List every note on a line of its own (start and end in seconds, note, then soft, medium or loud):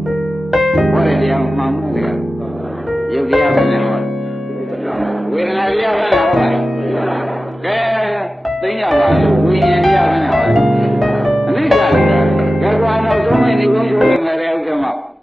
0.00 0.72 F2 medium
0.00 0.73 D#3 soft
0.00 0.74 G3 soft
0.00 0.75 G#3 medium
0.00 0.75 F4 soft
0.00 0.75 G4 medium
0.06 0.51 A#4 medium
0.53 0.74 C5 medium
0.73 3.53 F2 medium
0.73 3.53 D#3 soft
0.73 3.52 G#3 medium
0.78 3.55 G4 medium
0.78 1.89 D#5 medium
1.90 3.53 F3 soft
1.90 3.54 A#3 soft
1.90 3.54 G#4 soft
2.87 3.31 A#4 medium
3.33 3.53 C5 medium
3.49 6.30 C#3 medium
3.53 4.92 G#3 soft
3.53 6.34 B3 soft
3.57 6.36 F4 medium
3.57 4.69 C#5 medium
4.93 6.33 G#3 soft
4.93 6.34 D#4 soft
5.66 6.11 A#4 medium
6.12 6.33 C#5 loud
6.33 9.12 C3 medium
6.33 9.12 A#3 medium
6.33 9.13 C4 medium
6.33 9.13 E4 medium
6.33 7.48 D#5 medium
8.45 8.90 E5 medium
8.91 9.12 D5 medium
9.07 10.49 F2 medium
9.07 10.51 D#3 soft
9.14 10.48 G#3 soft
9.14 10.54 G4 medium
9.14 9.60 D#5 medium
9.62 9.82 F5 medium
9.84 10.29 G5 loud
10.32 10.52 E5 medium
10.46 11.88 A#2 medium
10.46 11.90 G#3 medium
10.54 11.94 C#3 medium
10.54 11.92 A#3 medium
10.54 11.00 F5 medium
11.02 11.22 D#5 medium
11.25 11.69 D5 medium
11.71 11.91 C#5 loud
11.91 13.31 F2 medium
11.91 13.31 D#3 medium
11.91 13.31 G#3 medium
11.91 13.31 G4 medium
11.91 13.06 C5 medium
13.10 13.31 D#5 medium
13.30 14.16 C3 medium
13.30 14.16 A#3 medium
13.30 14.01 C4 medium
13.30 14.02 E4 medium
13.30 14.16 E5 medium
14.01 14.16 C4 medium
14.01 14.16 E4 medium
14.01 14.16 C5 medium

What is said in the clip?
ဟောတဲ့တရားမှန်မှန်တရားရုပ်တရားဘယ်နဲ့ဟောလဲဝေဒနာတရားဘယ်နဲ့ဟောပါလဲကဲသိညာပါတော့ဝိညာဉ်တရားပဲနဲ့ဟောတယ်အနိစ္စလို့ပြောတယ်ကဲကွာနောက်ဆုံးမဲ့နေကုန်းချိုးလိုက်မယ်တဲ့ဥက္ကမ